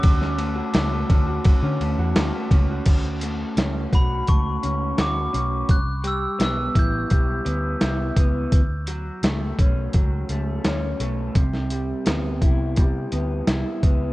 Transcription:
<<
  \new Staff \with { instrumentName = "Glockenspiel" } { \time 4/4 \key d \major \tempo 4 = 85 d'''2. r4 | r4. b''8 cis'''4 d'''4 | fis'''8 e'''8 e'''8 g'''4. r4 | r1 |
r1 | }
  \new Staff \with { instrumentName = "Clean electric guitar" } { \time 4/4 \key d \major r16 cis'16 a16 fis'16 cis'16 a16 cis'16 fis'8 cis'16 a16 fis'16 cis'16 a16 cis'16 fis'16 | r8 a8 cis'8 fis'8 a8 cis'8 fis'8 cis'8 | r8 g8 b8 e'8 g8 b8 e'8 b8 | r8 fis8 a8 cis'8 fis8 a8 cis'8 a8 |
c8 g8 b8 e'8 g8 b8 e'8 b8 | }
  \new Staff \with { instrumentName = "Fingered electric bass" } { \clef bass \time 4/4 \key d \major d,4 cis,8 d,8 r16 d16 d,16 e,16 d,16 r16 cis,8 | d,4 cis,8 b,,8 cis,8 cis,8 d,8 b,,8 | c,4 b,,8 a,,8 b,,8 d,8 c,8 cis,8 | d,4 cis,8 b,,8 cis,8 cis,8 d,8 b,,8 |
c,4 d,8 c,8 c8 d,8 c,16 r16 cis,8 | }
  \new DrumStaff \with { instrumentName = "Drums" } \drummode { \time 4/4 <bd cymr>16 sn16 cymr8 <cymr sn>8 <bd cymr>8 <bd cymr>8 cymr8 <cymr sn>8 <bd cymr>8 | <cymc hh bd>8 hh8 <hh sn>8 <hh bd>8 <hh bd>8 hh8 <hh sn>8 hh8 | <hh bd>8 hh8 <hh sn>8 <hh bd>8 <hh bd>8 hh8 <hh sn>8 <hh bd>8 | <hh bd>8 hh8 <hh sn>8 <hh bd>8 <hh bd>8 hh8 <hh sn>8 hh8 |
<hh bd>16 sn16 hh8 <hh sn>8 <hh bd>8 <hh bd>8 hh8 <hh sn>8 <hh bd>8 | }
>>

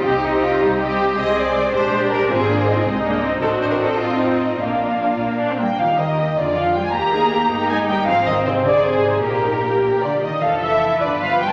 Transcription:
<<
  \new Staff \with { instrumentName = "Violin section" } { \time 6/8 \key c \minor \tempo 4. = 104 ees''8 ees''4. ees''4 | \key ees \major c''2. | c''4. ees''4. | ees''2. |
f''2~ f''8 g''8 | f''8 ees''4 d''8 f''8 g''16 aes''16 | bes''2 aes''8 g''8 | f''8 ees''8 c''8 d''8 c''4 |
bes'2 d''8 ees''8 | \key d \dorian f''8 e''4 d''8 f''8 g''16 r16 | }
  \new Staff \with { instrumentName = "Violin section" } { \time 6/8 \key c \minor << { g'8 ees'8 f'8 ees'8 g'4 | \key ees \major ees''8 d''4 c''4 bes'8 | aes'4. r4. | a'8 c''16 bes'16 a'8 f'8 ees'4 |
d'2~ d'8 r8 | g'8 bes'8 g'8 aes'8 f'8 aes'8 | g'8 bes'8 g'8 bes'8 g'8 bes'8 | aes'8 c''8 aes'8 c''8 aes'8 c''8 |
g'8 bes'8 g'8 g'8 f'8 ees'8 | \key d \dorian a'4. b'4. | } \\ { r2. | r2. | r2. | r2. |
r2. | ees'8 bes8 ees'8 f'8 d'8 f'8 | bes8 ees'8 bes8 g'8 ees'8 g'8 | c'8 ees'8 c'8 ees'8 c'8 ees'8 |
bes8 ees'8 bes8 r4. | d'8. e'8. f'4. | } >> }
  \new Staff \with { instrumentName = "Viola section" } { \time 6/8 \key c \minor << { g'8 g'4. g'4 | \key ees \major aes'4. g'4. | f'4. ees'4. | fis'4. f'4. |
f'4. bes8 d'16 c'16 bes8 | r4. f'4. | g'8 aes'8 g'8 ees'4. | c'4. aes'4. |
g'2~ g'16 r8. | \key d \dorian a'4. b'4. | } \\ { c'8 c'4. c'4 | c'4. d'4. | c'8 bes8 c'8 aes8 bes8 c'8 | c'2. |
bes4. r4. | r2. | r2. | r2. |
r2. | r2. | } >> }
  \new Staff \with { instrumentName = "Cello section" } { \clef bass \time 6/8 \key c \minor ees'4. g4. | \key ees \major aes2. | c'8 d'8 ees'8 c'8 d'8 ees'8 | d'4. c'4. |
bes2~ bes16 r16 g8 | f8 ees4 d8 f8 g16 aes16 | bes2 aes8 g8 | f8 ees8 c8 d8 c4 |
bes,2 d8 ees8 | \key d \dorian f8 e4 d8 f8 g16 r16 | }
  \new Staff \with { instrumentName = "Double bass section" } { \clef bass \time 6/8 \key c \minor c,4. c,4. | \key ees \major c,4. bes,,4. | aes,,4. c,4. | a,,4. a,4. |
bes,,4. bes,4. | ees,4. f,4. | ees,4. g,,4. | aes,,2. |
bes,,2~ bes,,8 r8 | \key d \dorian f,,4. g,,4. | }
>>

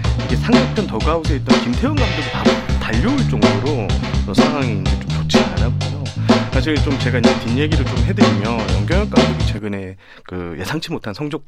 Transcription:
<<
  \new Staff \with { instrumentName = "Fingered electric bass" } { \clef bass \time 4/4 \key bes \major \tempo 4 = 125 bes,,8 d,8 d,8 c,4 bes,,8. r16 f,,16 a,,16 | bes,,8. c,8. c,8 bes,,8 d,8 a,,8 bes,,8 | c,8 c,8 c8 g,,8 c,8 ees,8 c,8 g,,8~ | g,,8. a,,8. bes,,8 bes,,8 g,,8 f,,8 g,,8 |
a,,8 a,,8 a,8 c,8 a,,8 c,8 ees,8 a,,8 | }
  \new DrumStaff \with { instrumentName = "Drums" } \drummode { \time 4/4 <hh bd>16 sn16 <hh bd>8 <hh sn>8 hh8 <hh bd>8 <hh bd>8 <hh sn>8 <hh bd>8 | <cymc bd>8 hh8 <hh sn>8 <hh bd>8 <hh bd>16 sn16 hh8 <hh sn>8 hh8 | <hh bd>16 sn16 <hh bd>8 <hh sn>8 hh8 <hh bd>8 hh8 <hh sn>8 <hh bd>8 | hh8 hh8 <hh sn>8 <hh bd>8 <hh bd>16 sn16 hh8 <hh sn>8 hh8 |
<hh bd>16 sn16 <hh bd>8 <hh sn>8 hh16 sn16 <hh bd>8 <hh bd>8 <hh sn>8 <hh bd>8 | }
>>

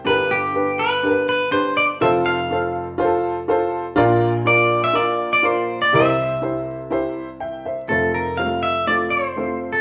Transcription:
<<
  \new Staff \with { instrumentName = "Clean electric guitar" } { \time 4/4 \key f \major \tempo 4 = 123 b'8 g'4 b'4 b'8 c''8 d''8 | e''8 f''4 r2 r8 | r4 d''8. e''16 d''8. d''16 c''8. d''16 | e''2 r2 |
a'8 bes'8 f''8 e''8 d''8 c''4~ c''16 a'16 | }
  \new Staff \with { instrumentName = "Upright piano" } { \time 4/4 \key f \major << { r1 | r1 | r1 | r2. <e'' g''>8 <c'' e''>8~ |
<c'' e''>8 r2. r8 | } \\ { <d' g' bes' b'>8 r8 <d' g' b'>8 r8 <d' g' bes' b'>8 r8 <d' g' b'>8 r8 | <f' a' c''>8 r8 <f' a' c''>8 r8 <f' g' a' c''>8 r8 <f' a' c''>8 r8 | <f' bes' d''>8 r8 <f' bes' d''>8 r8 <f' bes' d''>8 r8 <f' bes' d''>8 r8 | <e' g' bes' c''>8 r8 <e' g' c''>8 r8 <e' g' c''>8 r4. |
<a c' f' c''>8 r8 <g a c' f' c''>8 r8 <a c' f' d''>8 r8 <a c' f' c''>8 r8 | } >> }
  \new Staff \with { instrumentName = "Upright piano" } { \clef bass \time 4/4 \key f \major <g,, g,>1 | <f,, f,>1 | <bes,, bes,>1 | <c, c>1 |
<f,, f,>1 | }
>>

